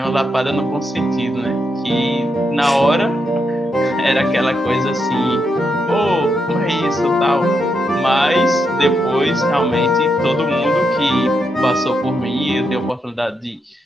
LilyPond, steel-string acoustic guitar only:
\new Staff \with { instrumentName = "Steel-string acoustic guitar" } { \time 12/8 \key c \dorian \tempo 4. = 130 <c g c' ees' g'>4. <c g c' ees' g'>4. <c g c' ees' g'>4. <c g c' ees' g'>4. | <d f bes d' bes'>4. <d f bes d' bes'>4. <d f bes d' bes'>4. <d f bes d' bes'>4. | <c g c' ees' g'>8 <g c' ees' g'>8 <g c' ees' g'>8 <c g c' ees' g'>8 <g c' ees' g'>8 <g c' ees' g'>8 <c g c' ees' g'>8 <g c' ees' g'>8 <g c' ees' g'>8 <c g c' ees' g'>8 <g c' ees' g'>8 <g c' ees' g'>8 | <d f bes d' bes'>8 <f bes d' bes'>8 <f bes d' bes'>8 <d f bes d' bes'>8 <f bes d' bes'>8 <f bes d' bes'>8 <d f bes d' bes'>8 <f bes d' bes'>8 <f bes d' bes'>8 <d f bes d' bes'>8 <f bes d' bes'>8 <f bes d' bes'>8 |
<f g c' f' a'>8 <g c' f' a'>8 <g c' f' a'>8 <f g c' f' a'>8 <g c' f' a'>8 <g c' f' a'>8 <f g c' f' a'>8 <g c' f' a'>8 <g c' f' a'>8 <f g c' f' a'>8 <g c' f' a'>8 <g c' f' a'>8 | <bes, d f bes d' bes'>8 <f bes d' bes'>8 <f bes d' bes'>8 <bes, d f bes d' bes'>8 <f bes d' bes'>8 <f bes d' bes'>8 <bes, d f bes d' bes'>8 <f bes d' bes'>8 <f bes d' bes'>8 <bes, d f bes d' bes'>8 <f bes d' bes'>8 <f bes d' bes'>8 | <c g c' ees' g'>8 <g c' ees' g'>8 <g c' ees' g'>8 <c g c' ees' g'>8 <g ees' g'>8 <g c' ees' g'>8 <c g c' ees' g'>8 <g c' ees' g'>8 <g c' ees' g'>8 <c g c' ees' g'>8 <g c' ees' g'>8 <g c' ees' g'>8 | }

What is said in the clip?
Uma lapada no bom sentido, né? Que na hora era aquela coisa assim, pô, como é isso, tal. Mas depois, realmente, todo mundo que passou por mim, eu tenho a oportunidade de